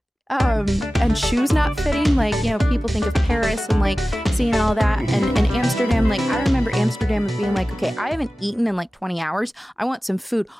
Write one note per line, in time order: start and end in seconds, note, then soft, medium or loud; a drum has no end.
0.40 0.49 D2 medium
0.40 0.48 C3 medium
0.40 0.51 D4 medium
0.40 kick loud
0.40 closed hi-hat medium
0.55 0.62 D3 medium
0.68 0.77 D1 medium
0.68 0.76 G3 medium
0.68 open hi-hat loud
0.82 0.93 D2 soft
0.82 0.89 A3 medium
0.82 0.89 D4 medium
0.82 closed hi-hat soft
0.95 1.12 D2 medium
0.95 1.00 C3 medium
0.95 1.03 G4 medium
0.95 kick loud
0.95 snare loud
0.95 closed hi-hat medium
1.10 1.20 D3 medium
1.10 1.16 A3 medium
1.10 closed hi-hat soft
1.22 1.31 D1 medium
1.22 1.31 G3 loud
1.22 1.30 A4 medium
1.22 open hi-hat medium
1.37 1.42 A3 medium
1.37 1.44 F#4 medium
1.37 closed hi-hat soft
1.50 1.68 D2 medium
1.50 1.58 C3 medium
1.50 1.61 D3 medium
1.50 kick loud
1.50 closed hi-hat medium
1.65 1.72 D3 medium
1.65 1.71 D5 medium
1.77 1.92 D1 medium
1.77 1.86 G3 medium
1.77 1.85 F#4 medium
1.77 open hi-hat loud
1.92 2.03 D2 soft
1.92 1.99 A3 medium
1.92 2.02 E4 medium
1.92 closed hi-hat soft
2.05 2.23 D2 medium
2.05 2.10 C3 medium
2.05 kick loud
2.05 snare loud
2.05 closed hi-hat medium
2.20 2.30 D3 medium
2.32 2.50 D1 medium
2.32 2.41 G3 loud
2.32 2.40 A4 medium
2.32 open hi-hat loud
2.47 2.52 A3 medium
2.47 closed hi-hat soft
2.60 2.69 D2 medium
2.60 2.68 C3 medium
2.60 2.71 D4 medium
2.60 kick loud
2.60 closed hi-hat medium
2.76 2.82 D3 medium
2.87 2.96 D1 medium
2.87 2.96 G3 medium
2.87 open hi-hat loud
3.02 3.13 D2 soft
3.02 3.09 A3 medium
3.02 3.09 D4 medium
3.02 closed hi-hat soft
3.15 3.33 D2 medium
3.15 3.20 C3 medium
3.15 3.23 G4 medium
3.15 kick loud
3.15 snare loud
3.15 closed hi-hat medium
3.30 3.41 D3 medium
3.30 3.36 A3 medium
3.30 closed hi-hat soft
3.42 3.51 D1 medium
3.42 3.51 G3 loud
3.42 3.50 A4 loud
3.42 open hi-hat loud
3.57 3.62 A3 medium
3.57 3.64 F#4 medium
3.57 closed hi-hat soft
3.70 3.84 D2 medium
3.70 3.78 C3 medium
3.70 3.81 D3 medium
3.70 kick loud
3.70 closed hi-hat medium
3.84 3.95 D1 soft
3.84 3.92 D3 medium
3.84 3.91 D5 medium
3.97 4.11 D1 medium
3.97 4.06 G3 medium
3.97 4.05 F#4 medium
3.97 open hi-hat loud
4.12 4.23 D2 soft
4.12 4.20 A3 medium
4.12 4.22 E4 medium
4.12 closed hi-hat medium
4.25 4.43 D2 medium
4.25 4.30 C3 medium
4.25 kick loud
4.25 snare loud
4.25 closed hi-hat medium
4.40 4.51 D3 medium
4.52 4.70 D1 medium
4.52 4.61 G3 loud
4.52 4.60 A4 loud
4.52 open hi-hat loud
4.68 4.72 A3 medium
4.68 closed hi-hat soft
4.80 4.89 C2 medium
4.80 4.88 B2 medium
4.80 6.71 G3 medium
4.80 4.91 C4 medium
4.80 6.71 C4 medium
4.80 6.71 E5 medium
4.80 9.17 B5 medium
4.80 kick loud
4.80 closed hi-hat medium
4.96 5.02 C3 medium
5.08 5.17 C3 medium
5.08 5.16 E3 medium
5.08 5.33 G3 medium
5.08 5.33 C4 medium
5.08 5.33 D4 medium
5.08 5.33 E4 medium
5.08 5.34 B4 medium
5.08 open hi-hat loud
5.22 5.33 C2 soft
5.22 5.29 G3 medium
5.22 5.29 C4 medium
5.22 closed hi-hat soft
5.35 5.53 C2 medium
5.35 5.40 B2 medium
5.35 5.43 F#4 medium
5.35 kick loud
5.35 snare loud
5.35 closed hi-hat medium
5.50 5.60 C3 medium
5.50 5.56 G3 medium
5.50 closed hi-hat soft
5.63 5.72 C3 medium
5.63 5.71 E3 loud
5.63 5.80 G3 medium
5.63 5.80 C4 medium
5.63 5.80 D4 medium
5.63 5.80 E4 medium
5.63 5.70 G4 loud
5.63 5.80 B4 medium
5.63 open hi-hat loud
5.77 5.82 G3 medium
5.77 5.84 E4 medium
5.77 closed hi-hat soft
5.90 6.08 C2 medium
5.90 5.99 B2 medium
5.90 6.01 C3 medium
5.90 kick loud
5.90 closed hi-hat medium
6.05 6.12 C3 medium
6.05 6.12 C5 medium
6.18 6.32 C3 medium
6.18 6.26 E3 medium
6.18 6.35 G3 medium
6.18 6.35 C4 medium
6.18 6.35 D4 medium
6.18 6.26 E4 medium
6.18 6.35 E4 medium
6.18 6.35 B4 medium
6.18 open hi-hat loud
6.32 6.43 C2 soft
6.32 6.40 G3 medium
6.32 6.42 D4 medium
6.32 closed hi-hat medium
6.46 6.63 C2 medium
6.46 6.50 B2 medium
6.46 kick loud
6.46 snare loud
6.46 closed hi-hat medium
6.61 6.71 C3 medium
6.73 6.90 B2 medium
6.73 6.81 F#3 loud
6.73 9.18 B3 medium
6.73 6.81 F#4 medium
6.73 9.18 A4 medium
6.73 9.18 D5 medium
6.73 open hi-hat loud
6.87 6.92 A3 medium
6.87 closed hi-hat soft
7.01 7.10 B1 medium
7.01 7.09 B2 medium
7.01 7.12 B3 loud
7.01 kick loud
7.01 closed hi-hat medium
7.16 7.22 D3 medium
7.28 7.37 B2 medium
7.28 7.36 F#3 medium
7.28 7.53 A3 medium
7.28 7.53 B3 medium
7.28 7.54 D4 medium
7.28 7.54 F#4 medium
7.28 7.54 A4 loud
7.28 open hi-hat loud
7.43 7.53 B1 soft
7.43 7.50 A3 medium
7.43 7.49 B3 medium
7.43 closed hi-hat soft
7.55 7.73 B1 medium
7.55 7.60 B2 medium
7.55 7.63 E4 medium
7.55 kick loud
7.55 snare loud
7.55 closed hi-hat medium
7.70 7.80 D3 medium
7.70 7.77 F#3 medium
7.70 closed hi-hat soft
7.83 7.92 B2 medium
7.83 7.91 F#3 loud
7.83 7.99 A3 medium
7.83 8.00 B3 medium
7.83 8.00 D4 medium
7.83 7.91 F#4 loud
7.83 8.00 F#4 medium
7.83 8.00 B4 medium
7.83 open hi-hat loud
7.98 8.02 A3 medium
7.98 8.05 D4 medium
7.98 closed hi-hat soft
8.10 8.25 B1 medium
8.10 8.19 B2 medium
8.10 8.22 B2 loud
8.10 8.50 A3 medium
8.10 8.50 B3 medium
8.10 8.50 D4 medium
8.10 8.50 F#4 medium
8.10 8.50 B4 loud
8.10 kick loud
8.10 closed hi-hat medium
8.25 8.36 B2 soft
8.25 8.32 D3 medium
8.25 8.32 B4 medium
8.25 closed hi-hat soft
8.38 8.50 B2 loud
8.38 8.53 B2 medium
8.38 8.46 D4 medium
8.38 open hi-hat loud
8.53 8.64 B1 soft
8.53 8.60 D3 loud
8.53 8.68 A3 loud
8.53 8.68 B3 medium
8.53 8.63 B3 loud
8.53 8.68 D4 medium
8.53 8.68 F#4 medium
8.53 8.68 B4 loud
8.53 closed hi-hat soft
8.66 8.95 B1 medium
8.66 8.78 D4 medium
8.66 kick loud
8.66 snare loud
8.66 closed hi-hat medium
8.80 9.19 A3 medium
8.80 8.87 A3 loud
8.80 9.19 B3 medium
8.80 9.19 D4 medium
8.80 9.19 F#4 medium
8.80 9.20 E5 medium
8.93 9.02 B2 loud
8.93 8.98 A3 medium
8.93 9.01 F#4 loud
8.93 open hi-hat loud
9.08 9.15 A3 loud
9.08 closed hi-hat soft